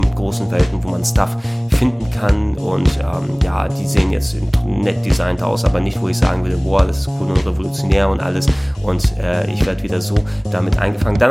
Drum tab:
HH |x-o-x-o-x-o-x-o-|x-o-x-o-x-o-x-o-|x-o-x-o-x-o-x-o-|x-o-x-o-x-o-x-o-|
SD |----o-------o---|----o-------o---|----o-------o---|----o-------o---|
T1 |----------------|----------------|----------------|----------------|
T2 |----------------|----------------|----------------|----------------|
FT |----------------|----------------|----------------|----------------|
BD |o---o---o---o---|o---o---o---o---|o---o---o---o---|o---o---o---o---|

HH |x-o-x-o-x-o-----|
SD |----o-----------|
T1 |------------o---|
T2 |--------------o-|
FT |---------------o|
BD |o---o---o---o---|